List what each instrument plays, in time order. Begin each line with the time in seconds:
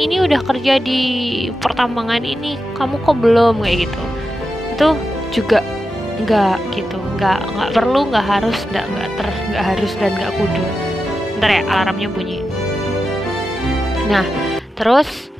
Already playing: french horn section A4, violin section C5
0.12 double bass section F#1, cello section F#2, french horn section F#4, violin section A4
0.49 viola section A3 D4, violin section C5
0.69 french horn section D4
0.88 viola section A3 D4, french horn section C4, violin section C5
1.26 double bass section G1, timpani G2, cello section G2, french horn section C4, violin section G4
1.50 timpani G2
1.58 timpani G2
1.66 timpani G2, viola section D3, french horn section B3, violin section D5
1.75 timpani G2
1.83 timpani G2
1.92 timpani G2
1.99 timpani G2, viola section E3
2.07 timpani G2, viola section D3, violin section D5
2.16 timpani G2
2.24 timpani G2
2.31 timpani G2
2.39 timpani G2
2.46 double bass section G1, timpani G2, cello section G2, viola section G3
2.53 timpani G2
2.60 timpani G2
2.69 timpani G2
2.77 timpani G2
2.85 timpani G2, viola section E3, violin section D5
2.93 timpani G2
3.01 timpani G2
3.09 timpani G2
3.17 timpani G2
3.25 timpani G2, viola section D3, clarinet C4, violin section C4 C5 D5, flute section G4
3.33 timpani G2
3.40 timpani G2
3.48 timpani G2
3.54 timpani G2, violin section D4 D5, clarinet D4, flute section B4
3.63 double bass section C2, cello section C2, timpani C3, trombone section E3 C4, violin section C4 C5, clarinet C4, flute section G4, concert bass drum, crash
4.02 viola section E3 C4, french horn section G4
4.20 violin section G4 G5, clarinet G4, flute section E5
4.39 viola section E3 C4, violin section A4 A5, clarinet A4, french horn section A4, flute section F5
4.75 double bass section C2, cello section C2, violin section G4 G5, clarinet G4, flute section E5
5.13 viola section E3 C4, violin section E4 E5, clarinet E4, french horn section G4, flute section C5
5.52 viola section E3 C4, french horn section E4, violin section G4 G5, clarinet G4, flute section E5
5.88 double bass section D2, cello section D2, trombone section F3 B3, french horn section F4, clarinet F4, violin section F4 F5, flute section D5
6.25 viola section F3 B3, violin section E4 E5, clarinet E4, flute section C5
6.64 viola section F3 B3, clarinet D4, violin section D4 D5, flute section B4
6.82 violin section B3 B4, clarinet B3, flute section G4
7.00 double bass section E1, cello section E2, trombone section G3 C4, violin section C4 C5, clarinet C4, flute section G4, french horn section G4
7.19 clarinet D4, violin section D4 D5, flute section B4
7.37 viola section G3 C4, clarinet E4, violin section E4 E5, french horn section A4, flute section C5
7.57 clarinet D4, violin section D4 D5, flute section B4
7.76 viola section G3 C4, clarinet C4, violin section C4 C5, french horn section G4, flute section G4
8.04 clarinet E4, violin section E4 E5, flute section C5
8.12 cello section D2, double bass section D2, trombone section F3 A3, clarinet D4, violin section D4 D5, french horn section F4, flute section A4
8.49 viola section F3 A3, french horn section G4
8.68 clarinet A4, violin section A4 A5, flute section F5
8.87 viola section F3 A3, clarinet B4, violin section B4 B5, flute section G5
9.22 double bass section D2, cello section D2, french horn section F4, clarinet A4, violin section A4 A5, flute section F5
9.58 viola section F3 A3, clarinet F4, violin section F4 F5, french horn section A4, flute section D5
9.96 viola section F3 A3, french horn section G4, violin section A4 A5, clarinet A4, flute section F5
10.31 double bass section E1, cello section E2, trombone section E3 C#4, violin section G4 G5, clarinet G4, flute section E5
10.49 clarinet E4, violin section E4 E5, flute section C#5
10.67 viola section G3 C#4, violin section F#4 F#5, clarinet F#4, french horn section A4, flute section D5
11.05 viola section G3 C#4, clarinet E4, violin section E4 E5, french horn section G4, flute section C#5
11.41 double bass section F1, cello section F2, trombone section F3 A3, violin section D4 D5, clarinet D4, flute section A4
11.77 viola section A3 D4, french horn section F4
12.15 viola section A3 D4, french horn section A4
12.49 double bass section G1, timpani G2, cello section G2, trombone section B3, violin section D4 D5, clarinet D4, french horn section G4, flute section B4
12.85 viola section B3 F4
13.04 violin section G4 G5, clarinet G4, flute section E5
13.23 viola section B3 F4, french horn section F4, violin section A4 A5, clarinet A4, flute section F5
13.58 double bass section C2, cello section C3, trombone section E3 C4, french horn section E4, violin section G4 G5, clarinet G4, flute section E5
13.95 viola section C4 E4, violin section E4 E5, clarinet E4, french horn section G4, flute section C5
14.15 clarinet F4, violin section F4 F5, flute section D5
14.33 viola section C4 E4, french horn section E4, violin section G4 G5, clarinet G4, flute section E5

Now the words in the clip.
ini udah kerja di pertambangan ini kamu kok belum? Kayak gitu. Itu juga nggak gitu nggak nggak perlu nggak harus nggak nggak ter nggak harus dan nggak kudu. Ntar ya alarmnya bunyi. Nah terus